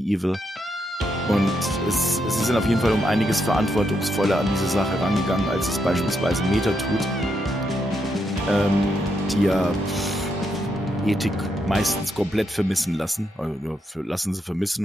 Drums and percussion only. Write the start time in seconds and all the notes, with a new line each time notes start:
1.01 kick, open hi-hat
1.47 snare, open hi-hat
1.71 kick
1.94 kick, open hi-hat
2.40 snare, open hi-hat
2.63 kick
2.74 snare
2.85 kick, open hi-hat
3.32 snare, open hi-hat
3.55 kick
3.78 kick, open hi-hat
4.24 snare, open hi-hat
4.47 kick
4.70 open hi-hat
5.16 snare, open hi-hat
5.39 kick
5.62 kick, open hi-hat
6.08 snare, open hi-hat
6.31 kick
6.43 snare
6.54 kick, open hi-hat
7.00 snare, open hi-hat
7.23 kick
7.46 kick, snare
7.69 snare
7.92 snare
8.04 snare
8.15 snare
8.27 snare
8.37 kick, crash
8.60 kick, crash
8.72 crash
8.83 kick, crash
8.95 crash
9.06 kick, crash
9.18 crash
9.29 kick, crash
9.41 crash
9.52 kick, crash
9.64 crash
9.74 kick, crash
9.85 crash
9.97 kick, crash
10.08 crash
10.19 kick, crash
10.31 crash
10.42 snare
10.54 snare
10.65 high tom
10.76 high tom
10.87 high tom
10.99 mid tom
11.10 mid tom
11.22 mid tom
11.33 mid tom
11.45 mid tom
11.57 floor tom
11.68 floor tom
11.75 kick, snare, crash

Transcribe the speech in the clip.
evil. Und es, sie sind auf jeden Fall um einiges verantwortungsvoller an diese Sache rangegangen, als es mhm. beispielsweise Meta tut, ähm, die ja pff, Ethik meistens komplett vermissen lassen. Also lassen sie vermissen.